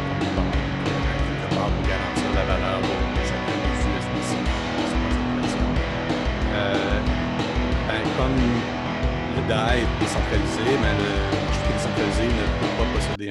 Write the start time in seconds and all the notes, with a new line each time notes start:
Already playing: F#2 C#3 F#3
0.05 F#1
0.21 F#1 F#2 C#3 F#3, snare, crash
0.37 F#2 C#3 F#3, kick
0.53 F#1 F#2 C#3 F#3, kick, crash
0.69 F#1
0.86 F#1 F#2 C#3 F#3, snare, crash
1.03 F#1 F#2 C#3 F#3, kick
1.19 F#1 F#2 C#3 F#3, kick, crash
1.50 F#1 F#2 C#3 F#3, snare, crash
1.68 F#2 C#3 F#3, kick
1.84 B1 B2 F#3 B3, kick, crash
2.16 B1 B2 F#3 B3, snare, crash
2.33 F#1 B2 F#3 B3, kick
2.50 B1 B2 F#3 B3, kick, crash
2.65 B1
2.81 B1 B2 F#3 B3, snare, crash
2.98 B2 F#3 B3, kick
3.15 B1 B2 F#3 B3, kick, crash
3.31 B1
3.47 B1 B2 F#3 B3, snare, crash
3.64 B1 B2 F#3 B3, kick
3.81 B1 B2 F#3 B3, kick, crash
4.14 B1 B2 F#3 B3, snare
4.29 B2 F#3 B3, snare
4.46 E1 E2 B2 E3, kick, crash
4.78 E1 E2 B2 E3, snare, crash
4.95 B1 E2 B2 E3, kick
5.10 E1 E2 B2 E3, kick, crash
5.27 E1
5.43 E1 E2 B2 E3, snare, crash
5.59 E2 B2 E3, kick
5.76 E1 E2 B2 E3, kick, crash
5.92 E1
6.09 E1 E2 B2 E3, snare, crash
6.25 E1 E2 B2 E3, kick
6.41 E1 E2 B2 E3, kick, crash
6.73 E1 E2 B2 E3, snare, crash
6.89 E2 B2 E3, kick
7.06 E1 E2 B2 E3, kick, crash
7.38 E1 E2 B2 E3, snare, crash
7.55 B1 E2 B2 E3, kick
7.72 E1 E2 B2 E3, kick, crash
7.89 E1
8.04 E1 E2 B2 E3, snare, crash
8.21 E2 B2 E3, kick
8.37 E1 E2 B2 E3, kick, snare
8.53 E1, snare
8.70 E1 E2 B2 E3
8.86 E1 E2 B2 E3, high tom
9.03 E1 E2 B2 E3, kick, mid tom
9.35 E1 E2 B2 E3, floor tom
9.52 E2 B2 E3, floor tom
9.68 E1 E2 B2 E3, kick, crash
9.85 E1, kick, crash
9.99 E1 E2 B2 E3, snare, crash
10.17 E2 B2 E3, kick, crash
10.34 C#2 E2 B2 E3, kick, crash
10.49 E1, crash
10.65 E1 E2 B2 E3, snare, crash
10.82 G1 G2 D3 G3, kick, crash
10.98 G1 G2 D3 G3, crash
11.16 G1, kick, crash
11.31 G1 G2 D3 G3, snare, crash
11.48 G2 D3 G3, kick, crash
11.62 E1 G2 D3 G3, kick, crash
11.80 G1 G2 D3 G3, crash
11.96 G1 G2 D3 G3, snare, crash
12.13 E2 G2 D3 G3, kick, crash
12.29 E1 E2 B2 E3, kick, crash
12.47 E1, kick, crash
12.63 E1 E2 B2 E3, snare, crash
12.79 E2 B2 E3, kick, crash
12.95 C#2 E2 B2 E3, kick, crash
13.12 E1, crash